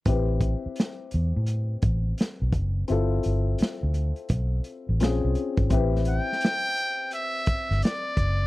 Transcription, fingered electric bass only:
X:1
M:4/4
L:1/16
Q:"Swing 16ths" 1/4=85
K:Am
V:1 name="Fingered electric bass" clef=bass
A,,,3 z3 E,, A,,3 A,,,2 z B,,, ^F,,,2 | G,,,2 G,,,2 z D,,2 z B,,,2 z A,,, _B,,, C,, z _A,,, | A,,,3 z8 G,,, z2 ^F,,,2 |]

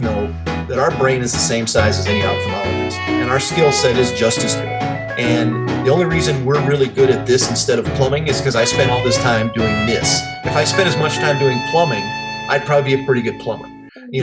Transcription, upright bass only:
X:1
M:4/4
L:1/8
Q:"Swing" 1/4=138
K:A
V:1 name="Upright bass" clef=bass
E,,4 D,,2 E,,2 | F,,4 F,,4 | E,,4 A,,,4 | B,,,4 E,,4 |
A,,,4 E,,,4 | A,,,4 E,,,4 | A,,,8- | A,,,8 |]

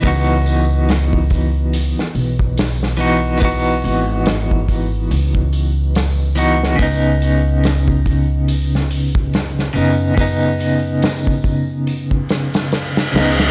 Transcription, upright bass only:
X:1
M:4/4
L:1/8
Q:"Swing 16ths" 1/4=71
K:C#m
V:1 name="Upright bass" clef=bass
C,,4 z B,,,3- | B,,, G,,,3 C,,4 | C,,6- C,, F,,- | F,,4- F,, B,,,2 C,, |]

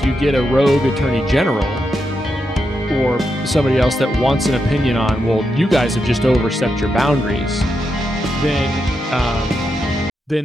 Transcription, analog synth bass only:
X:1
M:4/4
L:1/16
Q:1/4=95
K:Fm
V:1 name="Analog synth bass" clef=bass
G,,,4 G,,,2 G,,,3 z G,,,2 G,,,2 G,,,2 | A,,,4 A,,,2 A,,,3 z A,,,2 A,,,2 A,,,2 | B,,,4 B,,,2 B,,,3 z B,,,2 B,,,2 B,,,2 | F,,,4 F,,,2 F,,,3 z F,,,2 F,,,2 F,,,2 |]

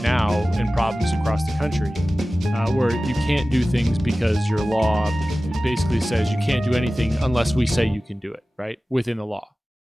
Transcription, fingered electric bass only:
X:1
M:4/4
L:1/16
Q:"Swing 16ths" 1/4=126
K:Fdor
V:1 name="Fingered electric bass" clef=bass
F,,3 F,, B,,,2 z2 E,,6 D,, z | F,,2 z F,, A,,4 E,,2 D,,4 C,,2 | F,,3 F,, A,,2 z2 E,,6 D,, z | F,,2 z F,, A,,4 E,,2 D,,4 D,,2 |
F,,,2 z12 z2 |]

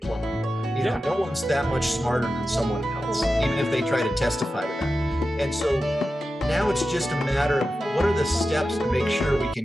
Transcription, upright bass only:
X:1
M:4/4
L:1/16
Q:1/4=150
K:A
V:1 name="Upright bass" clef=bass
A,,,3 A,,,6 E,,6- E,, | E,,,3 E,,,6 B,,,6- B,,, | A,,,3 A,,,6 A,,,2 z4 z | D,,3 D,,6 D,,2 z4 z |
B,,,3 B,,,6 B,,,2 z4 z | E,,3 E,,6 E,,2 z F,,,2 G,,,2 |]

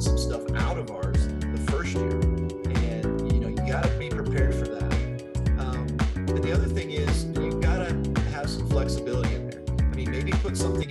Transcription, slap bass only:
X:1
M:4/4
L:1/16
Q:"Swing 16ths" 1/4=111
K:Bm
V:1 name="Slap bass" clef=bass
B,,,2 z B,,, B,,2 z B,,, D,,2 D,,2 z F,, E,, ^D,, | E,,2 z E,, E,2 A,,,4 C,,2 A,, z A,,, ^A,,, | B,,,2 z B,,, B,,2 z B,,, D,,2 D,,2 z F,, E,, ^D,, | E,,2 z E,, E,2 A,,,4 C,,2 A,, z A,,, ^A,,, |
B,,,2 z B,,, B,,2 z B,,, D,,2 D,,2 z F,, E,, ^D,, |]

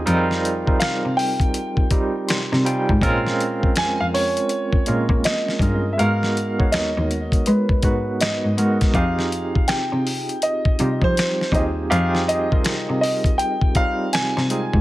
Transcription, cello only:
X:1
M:4/4
L:1/16
Q:"Swing 16ths" 1/4=81
K:Fm
V:1 name="Cello" clef=bass
F,,4 C, C,2 z4 z C, C, z A,, | B,,4 F,, F,,2 z3 B,, B, z2 G,,2 | A,,4 E,, E,,2 z A,2 A,,2 A,, A,, A,2 | F,,4 C, C,2 z3 C, F, z2 E,,2 |
F,,4 C, C,2 z4 z C, C, z A,, |]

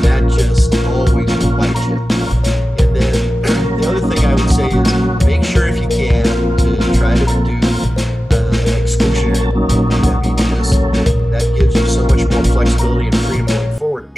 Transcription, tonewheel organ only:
X:1
M:4/4
L:1/16
Q:"Swing 16ths" 1/4=87
K:Bbm
V:1 name="Tonewheel organ"
[F,B,DF]2 z2 [F,B,DF]3 [F,B,DF]3 [F,B,DB] z [F,B,DF] z3 | z4 [G,B,DB]3 [G,B,DE]4 [G,B,DG]3 [F,B,]2- | [F,B,]4 [F,B,CF]3 [F,B,CF]3 [F,B,C=A] z [F,B,CF] z3 | z4 [G,B,D=a]3 [G,B,DE]4 [G,B,DE]2 [G,B,D=A]3 |
z4 [F,B,DF]3 [F,B,DF]3 [F,B,DB] z [F,B,DF] z3 |]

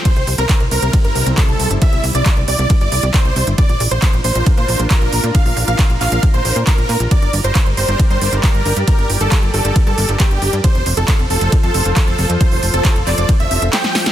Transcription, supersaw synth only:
X:1
M:4/4
L:1/16
Q:1/4=136
K:Gdor
V:1 name="Supersaw synth"
c2 z B2 z B2 z B2 z A3 z | e2 z d2 z d2 z d2 z c3 z | d2 z c2 z c2 z c2 z B3 z | f2 z f2 z f2 z c2 z B3 z |
d2 z c2 z c2 z c2 z B3 z | B2 z A2 z A2 z A2 z G3 z | c2 z A2 z A2 z A2 z A3 z | c2 z A2 z d2 z e2 z g3 z |]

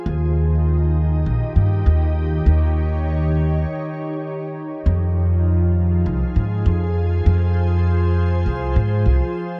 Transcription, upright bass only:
X:1
M:4/4
L:1/8
Q:"Swing 16ths" 1/4=100
K:Fm
V:1 name="Upright bass" clef=bass
E,,4 B,,, G,, E,,2 | E,,4 z4 | F,,4 C,, A,, F,,2 | F,,4 C,, A,, C,, z |]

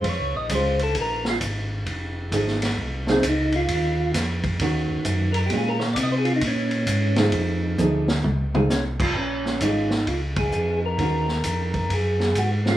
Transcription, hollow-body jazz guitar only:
X:1
M:4/4
L:1/8
Q:"Swing" 1/4=132
K:Bbm
V:1 name="Hollow-body jazz guitar"
z2 [A,DF] z4 z | z2 [F,=A,E^G] z2 [F,A,EG] z2 | z4 [E,B,DG]3 z | [A,DF] z6 [F,=A,E_A]- |
[F,=A,E_A]2 [F,=A,E^G] z2 [F,A,EG] z2 | z2 [A,DF] z4 z | [E,B,DG] z6 [F,A,D] |]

